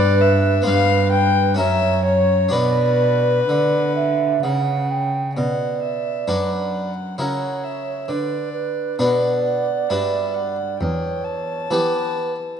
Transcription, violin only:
Already playing: D5
0.21 E5
0.65 F5
1.12 G5
1.58 E5
2.05 C#5
2.53 B4
5.37 F#5
5.83 E5
6.28 F#5
7.19 F#5
7.64 E5
8.09 D5
9.00 F#5
9.44 F#5
9.89 E5
10.34 F#5
10.80 G5
11.24 A5

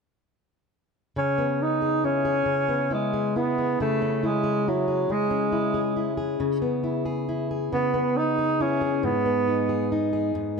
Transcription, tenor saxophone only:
1.18 C#4
1.62 D#4
2.05 C#4
2.93 G#3
3.37 B3
3.81 A3
4.26 G#3
4.69 F#3
5.11 G#3
7.74 B3
8.17 D#4
8.62 C#4
9.04 B3

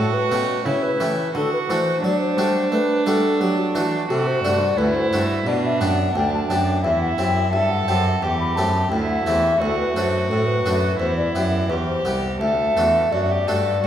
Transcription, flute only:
Already playing: A4
0.13 B4
0.65 C#5
0.83 B4
1.35 A4
1.53 B4
1.68 C5
2.03 D5
2.20 C5
2.72 B4
3.07 A4
3.41 G4
3.59 F#4
4.11 A4
4.27 C5
4.43 D5
4.78 B4
4.95 C5
5.46 D5
5.65 E5
5.80 F#5
6.15 G5
6.34 A5
6.50 G5
6.83 E5
7.02 F#5
7.18 G5
7.52 E5
7.70 F#5
8.21 G5
8.40 B5
8.56 A5
8.91 G5
9.10 F#5
9.25 E5
9.61 A4
9.79 B4
9.95 C5
10.30 A4
10.47 B4
11.00 C5
11.17 D5
11.34 E5
11.69 B4
11.87 C5
12.40 E5
13.12 D5

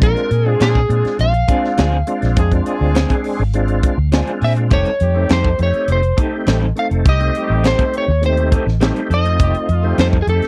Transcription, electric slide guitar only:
0.03 A#4
0.49 G#4
0.62 G#4
1.21 F5
4.44 E5
4.73 C#5
5.33 C5
5.63 C#5
5.92 C5
6.79 F5
7.09 D#5
7.67 C5
7.98 C#5
8.26 C5
9.14 D#5
10.01 C5
10.22 G#4
10.29 A4

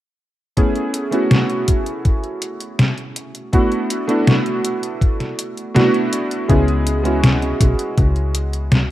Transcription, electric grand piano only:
0.57 A3 B3 C#4 E4 G#4
1.11 A3 B3 C#4 E4 F#4
3.53 A3 B3 D4 E4 F#4
4.07 A3 B3 D4 E4 F#4
5.74 A3 B3 D4 E4 F#4
6.48 G#3 B3 C#4 E4 G#4
7.03 G#3 B3 C#4 E4 F#4

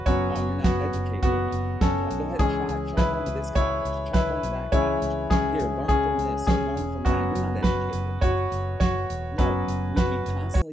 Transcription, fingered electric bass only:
0.06 F#1
0.36 F#1
0.64 F#1
0.94 F#1
1.23 F#1
1.52 F#1
1.81 F#1
2.10 B1
2.40 C#2
2.69 C#2
2.98 C#2
3.27 C#2
3.56 C#2
3.85 C#2
4.14 C#2
4.43 B1
4.73 C#2
5.02 C#2
5.31 C#2
5.60 C#2
5.89 C#2
6.18 C#2
6.48 C#2
6.76 E1
7.06 F#1
7.35 F#1
7.64 F#1
7.93 F#1
8.22 F#1
8.52 F#1
8.81 F#1
9.10 E1
9.39 F#1
9.68 F#1
9.97 F#1
10.26 F#1
10.55 F#1

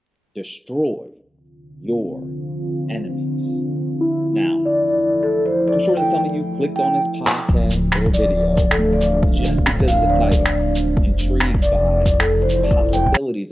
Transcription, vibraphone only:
4.65 D5
5.23 A4
5.46 C5
5.68 D5
5.97 G5
6.76 G5
6.84 G5
8.14 D5
8.71 A4
8.93 D5
9.88 F5
10.02 F5
10.10 D5
11.62 D5
12.20 A4
12.42 C5
12.64 D5
12.93 G5

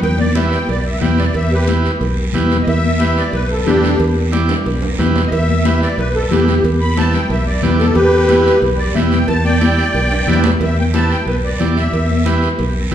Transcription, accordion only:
0.02 G5
0.20 D5
0.36 E5
0.48 F#5
0.53 G5
0.70 D5
0.86 E5
0.98 F#5
1.03 G5
1.19 D5
1.36 E5
1.53 G4 B4
2.63 D#5
2.68 E5
3.17 D5
3.33 B4
3.50 A4
3.66 D4 G4
5.27 D#5
5.32 E5
5.82 D5
5.99 B4
6.15 A4
6.32 G4
6.81 B5
6.98 A5
7.14 G5
7.30 E5
7.46 D5
7.63 B4
7.79 A4
7.95 G4 B4
8.78 D5
8.95 E5
9.11 G5
9.28 A5
9.44 D5 G5
10.63 E5
10.79 G5
10.94 A5
11.11 G5
11.28 B4
11.44 D5
11.77 E5

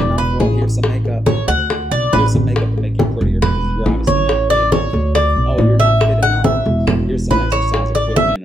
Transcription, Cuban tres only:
Already playing: D5
0.18 B4
0.40 G#4
1.26 C#5
1.48 F#5
1.91 D5
2.13 B4
3.42 B4
4.07 C#5
4.50 D5
4.72 C#5
5.15 D5
5.80 E5
6.23 F#5
6.44 E5
7.31 B4
7.52 C#5
7.95 D5
8.16 E5

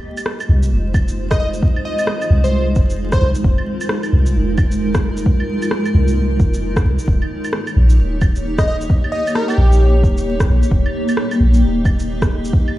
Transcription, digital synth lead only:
1.31 D#5
1.40 D#5
1.85 D#5
2.44 C5
3.13 C5
3.21 C5
8.59 D#5
8.68 D#5
9.12 D#5
9.35 A#4
9.48 G4

